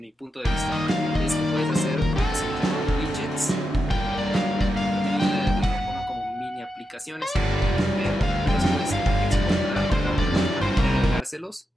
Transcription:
0.45 D#3 G3 A#3 D#4 G5, kick, open hi-hat
0.72 D#5, open hi-hat
0.88 F5, snare, open hi-hat
1.15 D#5, kick, open hi-hat
1.31 D5, open hi-hat
1.57 A#4, open hi-hat
1.73 C5, snare, open hi-hat
1.98 A#4, kick, open hi-hat
2.16 D3 A3 C4 F#4 A4, kick, open hi-hat
2.46 open hi-hat
2.62 snare, open hi-hat
2.88 kick, open hi-hat
3.05 open hi-hat
3.32 open hi-hat
3.48 snare, open hi-hat
3.75 kick, open hi-hat
3.90 G2 D3 G3 A#3 D4 G4 G5, kick, open hi-hat
4.17 D5, open hi-hat
4.34 F5, snare, open hi-hat
4.61 D5, kick, open hi-hat
4.76 F5, open hi-hat
5.04 open hi-hat
5.20 G5, snare, open hi-hat
5.47 kick, open hi-hat
5.63 F#5, kick, crash
7.22 D5
7.35 G1 G2 D3 G3 F4 A#4, kick, crash
7.61 G2 D3, kick, open hi-hat
7.71 F1
7.76 G2 E3, snare, open hi-hat
8.04 G1 G2 E3, open hi-hat
8.20 D2 G2 D3 F5, kick, open hi-hat
8.46 G2 D3 G5, kick, open hi-hat
8.56 F2
8.62 G2 E3, snare, open hi-hat
8.79 G5
8.88 G1 G2 E3, open hi-hat
8.93 F5
9.04 G1 G2 D3, kick, open hi-hat
9.30 G2 D3 D5, kick, open hi-hat
9.41 F1
9.47 G2 E3, snare, open hi-hat
9.74 G1 G2 E3 D5, open hi-hat
9.90 D2 G2 D3 C5, kick, open hi-hat
10.17 G2 D3 D5, kick, open hi-hat
10.27 F2
10.34 G2 E3, snare, open hi-hat
10.60 G1 G2 E3 C5, open hi-hat
10.75 C2 C3 G3 A#3 D#4 A#4 C5, kick, open hi-hat
11.03 C3 G3, kick, open hi-hat
11.12 A#1

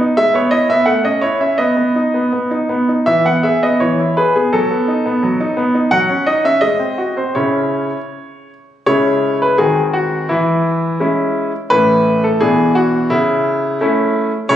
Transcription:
0.01 D#4
0.17 G#3 E5
0.34 B3 C#5
0.51 E4 D#5
0.69 B3 E5
0.86 A3 F#5
1.04 C#4 D#5
1.21 E4 C#5
1.40 C#4 E5
1.58 B3 D#5
1.77 B3
1.95 D#4
2.14 B3
2.33 B3
2.51 D#4
2.69 B3
2.89 D#4
3.06 E3 E5
3.25 B3 F#5
3.43 G#4 E5
3.62 B3 D#5
3.80 E3 C#5
3.99 E4
4.17 G#4 B4
4.35 B3 G#4
4.53 F#3 A4
4.71 B3
4.88 D#4
5.06 B3
5.23 F#3
5.40 D#4
5.57 B3
5.75 D#4
5.91 F#3 F#5
6.09 C#4
6.27 D#4 D#5
6.44 C#4 E5
6.61 G#3 D#5
6.79 C4
6.98 F#4
7.17 C4 C5
7.35 C#3 C#4 E4 C#5
8.86 C#3 G#3 C#4 E4 C#5
9.42 B4
9.58 D#3 G#3 C4 F#4 G#4
9.93 F#4
10.29 E3 E4
11.00 G#3 C#4 E4
11.70 A2 E3 C#4 E4 B4
12.24 A4
12.41 B2 E3 D4 E4 G#4
12.75 F#4
13.10 C#3 E4
13.81 A3 C#4 E4
14.49 C#3 G#3 C#4 E4 C#5

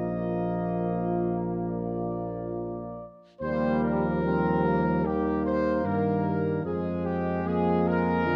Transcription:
Already playing: A#1 F3 A#3 F4 D#5
1.67 D5
3.40 D#2 F3 G3 A#3 C5
3.84 A#4
4.23 G3 C4
4.66 A#3
5.04 D#3 A#3 G4
5.46 C5
5.84 G2 D#3 G3 A#4
6.64 F2 F3 G#3 G#4
7.05 G4
7.45 F3 A#3 G#4
7.87 A#4
8.25 D3 F4

